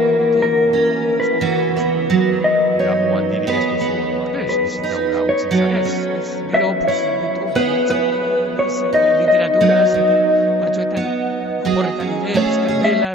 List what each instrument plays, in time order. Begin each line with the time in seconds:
Already playing: steel-string acoustic guitar E3 A#3 F#4, clean electric guitar A#4
0.42 clean electric guitar A#4
0.73 steel-string acoustic guitar C#4
1.20 clean electric guitar B4
1.41 steel-string acoustic guitar E3 F#4
1.77 steel-string acoustic guitar B3
2.10 steel-string acoustic guitar F#3
2.44 clean electric guitar D#5
2.79 steel-string acoustic guitar D#4, clean electric guitar C#5
3.47 steel-string acoustic guitar B3 G#4, clean electric guitar B4
3.81 steel-string acoustic guitar B3
4.49 clean electric guitar B4
4.83 steel-string acoustic guitar D#4
5.29 clean electric guitar C#5
5.51 steel-string acoustic guitar F#3 A4
5.85 steel-string acoustic guitar C#4
6.54 clean electric guitar E5
6.88 steel-string acoustic guitar E4, clean electric guitar C#5
7.55 steel-string acoustic guitar B3 G#4, clean electric guitar B4
7.90 steel-string acoustic guitar B3, clean electric guitar B4
8.59 clean electric guitar C#5
8.93 steel-string acoustic guitar D#4, clean electric guitar D#5
9.28 clean electric guitar D#5
9.61 steel-string acoustic guitar F#3 D#4
9.94 steel-string acoustic guitar F#3
10.97 steel-string acoustic guitar B3
11.65 steel-string acoustic guitar F#3 G#4
12.00 steel-string acoustic guitar C#4
12.34 steel-string acoustic guitar A3 C#4 G#4, clean electric guitar C#5
12.68 steel-string acoustic guitar G#4
12.84 clean electric guitar E5